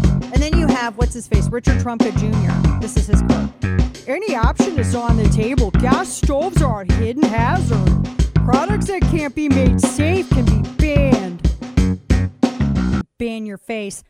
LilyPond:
<<
  \new Staff \with { instrumentName = "Slap bass" } { \clef bass \time 4/4 \key ges \major \tempo 4 = 92 ges,,16 r8 bes,,16 r4 ges,,16 r16 ges,16 r8 ges,,16 fes,,16 f,,16 | ges,,16 r8 bes,,16 des,16 r16 ges,16 r4. ges,16 r16 f,,16 | ges,,16 r8 bes,,16 r4 ges,,16 r16 ges,16 r8 ges,,16 fes,,16 f,,16 | ges,,16 r8 aes,,16 r16 bes,,16 r16 ges,,16 r8 ges,8 r16 ges,16 r16 f,,16 |
ges,,16 r8 ges,,16 r4 ges,16 r16 ges,16 r8 des,16 ces,16 c,16 | }
  \new DrumStaff \with { instrumentName = "Drums" } \drummode { \time 4/4 <hh bd>16 sn16 <hh bd>16 bd16 <hh sn>8 <hh bd>8 <hh bd>8 <hh bd sn>8 <hh sn>16 sn16 <hho sn>16 sn16 | <hh bd>16 sn16 <hh bd>16 bd16 <hh sn>8 hh16 <bd sn>16 hh8 <hh sn>16 bd16 <hh sn>8 <hho sn>16 bd16 | <hh bd>16 sn16 <hh bd>16 bd16 <hh sn>8 <hh bd>16 sn16 <hh bd>8 <hh bd sn>8 <hh sn>16 sn16 <hho sn>16 sn16 | <hh bd>16 sn16 <hh bd>16 bd16 <hh sn>8 hh16 <bd sn>16 hh8 <hh sn>16 bd16 <hh sn>8 <hho sn>16 bd16 |
<hh bd>16 sn16 <hh bd>16 bd16 <hh sn>8 <hh bd>16 sn16 <hh bd>8 <hh bd sn>8 <hh sn>16 sn16 <hho sn>16 sn16 | }
>>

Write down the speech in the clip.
And then you have what's his face, Richard Trumka Jr. This is his quote. Any option is on the table. Gas stoves are a hidden hazard. Products that can't be made safe can be banned. I want to ban your face.